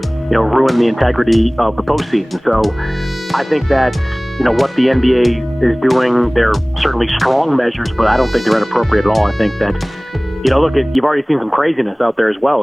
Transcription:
0.02 C#2 C#3 B3 E4 D#5, kick, closed hi-hat
0.69 snare, closed hi-hat
1.01 B1, kick
1.32 kick, closed hi-hat
1.87 A1
1.98 snare, closed hi-hat
2.31 closed hi-hat
2.53 G1
2.62 F#1 F#3 E4 F#4 A4 B4, kick, closed hi-hat
3.29 snare, closed hi-hat
3.61 A1 A4, kick
3.93 C#5, kick, closed hi-hat
4.48 F#1 B4
4.59 snare, closed hi-hat
4.91 F#1 F#3 E4 G#4 A4, kick
5.24 C#2 C#3 B3 E4 D#5, kick, closed hi-hat
5.90 snare, closed hi-hat
6.23 B1
6.54 kick, closed hi-hat
6.77 snare
7.09 A1
7.20 snare, closed hi-hat
7.74 G1
7.84 F#1 F#3 E4 F#4 A4 B4, kick, closed hi-hat
8.51 snare, closed hi-hat
8.81 A1 A4, kick
9.15 C#5, kick, closed hi-hat
9.70 F#1 B4
9.81 snare, closed hi-hat
10.12 F#1 F#3 E4 G#4 A4, kick
10.46 C#2 C#3 B3 E4 D#5, kick, closed hi-hat

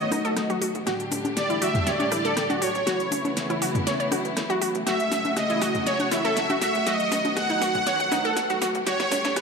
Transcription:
Already playing: D#3 F#3 A3 B3 F#4 D#5
0.11 B1 D#4, cross-stick, open hi-hat, high conga
0.25 B1 A4, closed hi-hat
0.37 cross-stick, snare, closed hi-hat
0.50 B1 F#4, closed hi-hat
0.62 F#4, open hi-hat
0.75 B1, closed hi-hat
0.87 A2 D3 G3 D4 F#4 G4, snare, closed hi-hat
1.00 closed hi-hat
1.11 G1, open hi-hat, high conga
1.25 G1, closed hi-hat, high conga
1.37 D5, snare, closed hi-hat
1.50 G1 E4, closed hi-hat
1.62 F#4 E5, open hi-hat
1.75 G1, closed hi-hat, mid tom
1.86 C#5 D5, snare, closed hi-hat
2.00 C#5, closed hi-hat, high conga
2.12 G2 E4, cross-stick, open hi-hat
2.25 G2 A4, closed hi-hat
2.37 cross-stick, snare, closed hi-hat
2.50 D1 F#4, closed hi-hat, high conga
2.61 F#4 C#5, open hi-hat
2.75 A1, closed hi-hat
2.87 C#3 E3 A3 B3 E4 F#4, snare, closed hi-hat
3.00 closed hi-hat
3.12 A1, open hi-hat, high conga
3.25 A1, closed hi-hat, high conga
3.37 snare, closed hi-hat
3.50 A2 E4, closed hi-hat
3.62 F#4, open hi-hat
3.75 A1, closed hi-hat, mid tom
3.87 C#5, snare, closed hi-hat
4.00 C#5, closed hi-hat
4.12 A1 F#4, cross-stick, open hi-hat, high conga
4.25 A1, closed hi-hat
4.37 cross-stick, snare, closed hi-hat
4.50 E2 F#4, closed hi-hat
4.62 F#4, open hi-hat
4.75 A1, closed hi-hat
4.87 C#3 F#3 G#3 F#4 E5, snare, closed hi-hat
5.00 closed hi-hat
5.11 F#1, snare, open hi-hat, high conga
5.25 F#1, closed hi-hat, high conga
5.36 D#5, cross-stick, snare, closed hi-hat
5.50 F#1 E4, closed hi-hat
5.62 F#4, cross-stick, snare, open hi-hat
5.75 F#1, closed hi-hat, mid tom
5.86 C#5, snare, closed hi-hat
6.00 F#5, closed hi-hat, high conga
6.11 F#2 E4 E5, snare, open hi-hat
6.25 F#2 A4, closed hi-hat
6.37 snare, closed hi-hat
6.50 E1 F#4, closed hi-hat, high conga
6.61 F#4 E5, snare, open hi-hat
6.75 G#1, closed hi-hat
6.86 D#3 F#3 B3 F#4 D#5, snare, closed hi-hat
7.00 closed hi-hat
7.12 B1, snare, open hi-hat, high conga
7.25 B1, closed hi-hat, high conga
7.36 F#5, cross-stick, snare, closed hi-hat
7.50 F#1 D#4, closed hi-hat
7.61 F#4 F#5, snare, open hi-hat
7.75 B1, closed hi-hat, mid tom
7.87 C#5, snare, closed hi-hat
8.00 F#5, closed hi-hat
8.11 B1 D#4, snare, open hi-hat, high conga
8.25 B1 A4, closed hi-hat
8.37 snare, closed hi-hat
8.50 B1 F#4, closed hi-hat
8.62 F#4, snare, open hi-hat
8.75 B1, closed hi-hat
8.87 A2 D3 G3 D4 F#4 G4 C#5, snare, closed hi-hat
9.00 snare, closed hi-hat
9.11 G1, snare, open hi-hat, high conga
9.25 G1, snare, closed hi-hat, high conga
9.36 B4, cross-stick, snare, closed hi-hat

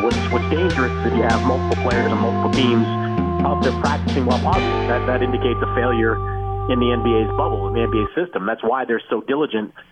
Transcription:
0.08 F2 A#4, kick, snare, hi-hat pedal, ride
0.17 G4
0.31 F4
0.42 G4
0.56 B4
0.69 E2, kick, ride
0.76 G4
1.11 G3 B3 F4 A4
1.17 F4
1.29 F2, kick, snare, hi-hat pedal, ride
1.72 ride
1.77 G4
1.91 G2 G3 B3 F4 A4, kick, ride
1.95 F4
2.53 A2, kick, snare, hi-hat pedal, ride
3.17 E2, high tom
3.39 high tom
3.61 snare
3.84 F2, snare, hi-hat pedal
4.07 snare
4.29 snare
4.45 G3
4.52 G1 B3 G4, kick, crash
4.63 F4
4.70 A4

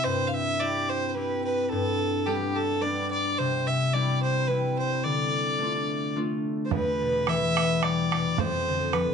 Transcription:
Already playing: C3 C4 D4 E4 G4
0.04 G2 C5
0.27 F5
0.34 E5
0.60 C4 E4 G4 D5
0.89 C5
1.09 C5
1.15 C4 E4 G4 B4
1.45 B4
1.65 B4
1.69 G2 A4
2.26 G3 B3 D4 G4
2.56 A4
2.81 G3 B3 D4 D5
3.11 D5
3.38 C3 C5
3.67 E5
3.94 G3 C4 E4 D5
4.23 C5
4.48 G3 C4 E4 B4
4.79 C5
5.04 D3 D5
5.59 A3 D4 F4
6.16 A3 D4 F4
6.65 C5
6.71 E2 B4, bodhran
7.02 B2
7.27 E3 E5, bodhran
7.42 bodhran
7.57 B3, bodhran
7.83 G3 D5, bodhran
8.12 B2, bodhran
8.38 F2 C5, bodhran
8.68 D3
8.93 F3 B4, bodhran
9.08 bodhran

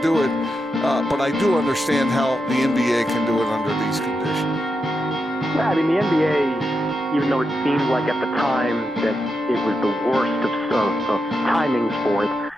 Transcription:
Already playing: D4 A4 C5
0.14 A#3 D4 A4 C5
0.44 D4 A4 C5
0.73 A#3 D4 A4 C5
1.03 D4 A4 C5
1.33 A#3 D4 A4 C5
1.62 D4 A4 C5
1.91 A#3 D4 A4 C5
2.20 A4 C5
2.24 D4
2.48 A#3 D4 A4 C5
2.78 D4 A4 C5
3.07 A#3 D4 A4 C5
3.38 D4 A4 C5
3.67 D#3 C4 F#4 A#4
3.97 C4 F#4 A#4
4.24 D#3 C4 F#4 A#4
4.53 C4 F#4 A#4
4.83 D#3 C4 F#4 A#4
5.11 C4 F#4 A#4
5.41 D#3 C4 F#4 A#4
5.71 C4 F#4 A#4
6.01 D#3 C4 F#4 A#4
6.30 C4 F#4 A#4
6.60 D#3 C4 F#4 A#4
6.89 C4 F#4 A#4
7.19 D#3 C4 F#4 A#4
7.49 C4 F#4 A#4
7.77 D#3 C4 F#4 A#4
8.07 C4 F#4 A#4
8.37 A#3 D4 A4 C5
8.67 D4 A4 C5
8.96 A#3 D4 A4 C5
9.26 D4 A4 C5
9.54 A#3 D4 A4 C5
9.83 D4 A4 C5
10.13 A#3 D4 A4 C5
10.42 D4 A4 C5
10.70 A#3 D4 A4 C5
11.00 D4 A4 C5
11.31 A#3 D4 A4 C5
11.61 D4 A4 C5
11.90 A#3 D4 A4 C5
12.20 D4 A4 C5

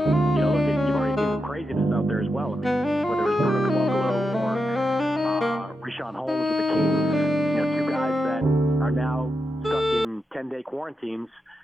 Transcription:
Already playing: D#4
0.05 D2 D3 G#3 C4 F4
0.13 F4
0.37 D#4
0.54 D4
0.77 C#4
0.98 C4
1.17 G#3
1.72 G2 D3 G#3 B3
1.77 F4
2.65 B3
2.85 D4
3.04 F4
3.26 G#4
3.38 C3 G3 A#3 D#4 F4 D5
3.48 G4
3.69 D#4
3.88 C4
4.10 G3
4.34 A3
4.55 A#3
4.76 C4
5.00 D4
5.17 D#4
5.41 A#3
6.28 D#4
6.73 A2 D#3 G3 C4
6.78 A4
7.14 D4
7.96 C4
8.41 D2 D3 C4 F#4
8.46 A4
9.65 A4

